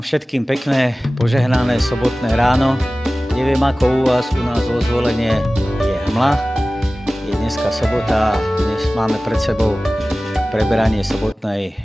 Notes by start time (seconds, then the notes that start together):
0.55 snare
0.71 snare
1.04 mid tom
1.21 floor tom
1.38 floor tom
1.54 G1 D4 G4 B4, kick, crash, tambourine
1.79 B1 G3 G4, kick, closed hi-hat, tambourine
2.04 B3 D4 G4 B4, snare, closed hi-hat, tambourine
2.29 A1 A3 A4, kick, closed hi-hat, tambourine
2.42 G1
2.54 G2 B3 D4 G4 B4 D5, kick, closed hi-hat, tambourine
2.79 D2 B3 B4, kick, closed hi-hat, tambourine
3.05 D4 G4 B4, snare, closed hi-hat, tambourine
3.29 D2 D4 F#4 A4, kick, closed hi-hat, tambourine
3.55 closed hi-hat, tambourine
3.80 D2 F#3 F#4, kick, closed hi-hat, tambourine
4.05 B3 D4 F#4 A4 B4, snare, closed hi-hat, tambourine
4.20 snare
4.30 F#2 A3 A4, kick, closed hi-hat, tambourine
4.43 E2
4.55 B3 D4 F#4 B4, kick, closed hi-hat, tambourine
4.81 D2 A3 A4, kick, closed hi-hat, tambourine
5.05 D4 F#4 B4, snare, tambourine
5.30 F#1 C#5, mid tom, tambourine
5.45 floor tom
5.55 G1 G3 D4 G4 B4, kick, closed hi-hat, tambourine
5.80 D5, kick, closed hi-hat, tambourine
5.94 D2
6.06 G2 D4 G4 B4, snare, closed hi-hat, tambourine
6.29 D2 F#5, kick, closed hi-hat, tambourine
6.56 B1 D4 G4 B4 G5, kick, closed hi-hat, tambourine
6.82 G1, kick, closed hi-hat, tambourine
7.06 D4 G4 B4, snare, closed hi-hat, tambourine
7.31 D2 A3 D4 F#4 A4 C#5, kick, closed hi-hat, tambourine
7.57 D5, closed hi-hat, tambourine
7.83 E5, kick, closed hi-hat, tambourine
7.96 A1
8.08 D2 D4 F#4 B4 F#5, snare, closed hi-hat, tambourine
8.23 snare
8.34 F#2 A4, kick, closed hi-hat, tambourine
8.57 D2 D4 F#4 A4, kick, closed hi-hat, tambourine
8.83 B1, kick, closed hi-hat, tambourine
9.08 D4 F#4 A4, snare, closed hi-hat, tambourine
9.34 F#1 C#5, kick, closed hi-hat, tambourine
9.59 G1 G3 D4 G4 B4, kick, closed hi-hat, tambourine
9.85 D5, kick, closed hi-hat, tambourine
9.98 D2, snare
10.10 G2 D4 G4 B4, snare, closed hi-hat, tambourine
10.24 snare
10.35 D2 F#5, kick, closed hi-hat, tambourine
10.60 B1 D4 G4 B4 G5, kick, closed hi-hat, tambourine
10.85 G1, kick, closed hi-hat, tambourine
11.10 D4 G4 B4, snare, closed hi-hat, tambourine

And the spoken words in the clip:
všetkým pekné, požehnané sobotné ráno. Neviem, ako u vás, u nás vo zvolenie je hmla. Je dneska sobota, dnes máme pred sebou preberanie sobotnej